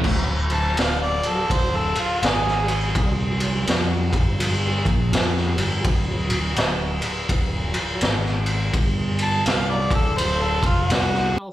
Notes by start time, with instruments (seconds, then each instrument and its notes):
0.04 picked electric bass D1, kick, crash
0.50 picked electric bass D1, harmonica A5, ride
0.77 picked electric bass D1, harmonica F5, snare, ride
1.02 harmonica D5
1.23 ride
1.28 harmonica A4
1.50 picked electric bass D1, harmonica C5, kick, ride
1.76 harmonica A4
1.95 ride
2.00 harmonica F4
2.22 picked electric bass G#1, harmonica G#4, snare, ride
2.48 snare
2.68 ride
2.95 picked electric bass C2, kick, ride
3.40 ride
3.67 picked electric bass F2, snare, ride
4.13 picked electric bass G1, kick, ride
4.40 ride
4.85 picked electric bass A#1, kick, ride
5.12 picked electric bass F2, snare, ride
5.37 snare
5.57 picked electric bass G1, ride
5.84 picked electric bass D1, kick, ride
6.29 picked electric bass D1, ride
6.56 picked electric bass D1, snare, ride
7.02 ride
7.29 picked electric bass D1, kick, ride
7.74 ride
8.01 picked electric bass G#1, snare, ride
8.25 snare
8.46 ride
8.73 picked electric bass G1, kick, ride
9.19 harmonica A5, ride
9.46 picked electric bass C2, harmonica F5, snare, ride
9.70 harmonica D5
9.90 picked electric bass D1, harmonica A4, kick, ride
10.18 harmonica C5, ride
10.42 harmonica A4
10.63 picked electric bass F1, harmonica F4, kick, ride
10.90 picked electric bass C2, harmonica F#4, snare, ride
11.14 snare
11.34 picked electric bass D1